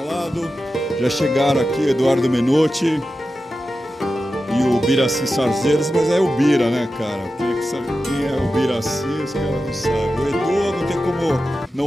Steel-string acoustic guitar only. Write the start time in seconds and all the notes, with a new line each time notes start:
0.74 A#4
0.90 A#4
1.06 A#4
1.20 C5
1.55 A#4
1.69 G4
2.03 F4
4.02 G4
4.33 A4
4.51 G4
4.60 G4
4.72 G4
4.83 A#4
5.31 G4
5.47 G4
5.64 A#4
5.94 A4
6.25 G4
6.44 F4
7.39 F4
7.87 G4
8.04 A#4
8.22 A4
8.54 A4
8.85 G4
9.35 A#4
9.85 A4
10.17 A4
10.34 G4
10.81 F4